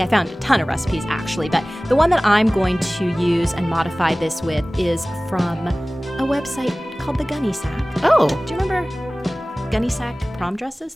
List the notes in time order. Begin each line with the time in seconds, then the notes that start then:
Already playing: C3 G3 B3 C4 E4 B4
0.07 G1
0.22 G3, muted picked electric bass stroke, snare
0.39 C2
0.55 C3 D4, mid tom
0.70 E4, floor tom
0.85 A1 A2 G3 C4 E4, kick, closed hi-hat
0.90 A4
1.18 C4, closed hi-hat
1.40 G4
1.50 E4, snare, closed hi-hat
1.83 A1 G3 E4, closed hi-hat
2.00 kick
2.15 E4, closed hi-hat
2.47 B1 C4, kick, closed hi-hat
2.51 G4
2.64 kick
2.79 A1 E4, snare, closed hi-hat
3.12 A1 G3 C4 E4 A4, open hi-hat
3.41 F1 F3 C4 E4, kick, closed hi-hat
3.46 A4
3.75 C4, closed hi-hat
4.09 E4, snare, closed hi-hat
4.42 F1 A3, closed hi-hat
4.58 kick
4.73 E1 E4, kick, closed hi-hat
5.05 G1 C4 A5, closed hi-hat
5.38 A1 D4 G5, snare, closed hi-hat
5.55 E4 F5
5.68 C2 C3 G3 C4 E4 E5, kick, closed hi-hat
5.74 G4
5.87 closed hi-hat
6.02 C3, closed hi-hat
6.06 C5
6.33 B3, closed hi-hat
6.54 B4
6.67 E4, snare, closed hi-hat
6.99 C2 G3, closed hi-hat
7.15 A4, kick
7.31 E4 G4, closed hi-hat
7.62 C2 B3, kick, closed hi-hat
7.79 kick
7.94 E4, snare, closed hi-hat
7.99 B4
8.25 B1 G3 C4 E4, open hi-hat
8.29 B4
8.46 A4
8.60 C2 B4, kick, closed hi-hat
8.90 B3, closed hi-hat
9.10 G4
9.24 E4, snare, closed hi-hat
9.56 C2 G3, closed hi-hat
9.73 kick
9.89 C2 D4, kick, closed hi-hat
10.06 E4
10.20 B1 A3, kick, closed hi-hat
10.38 B3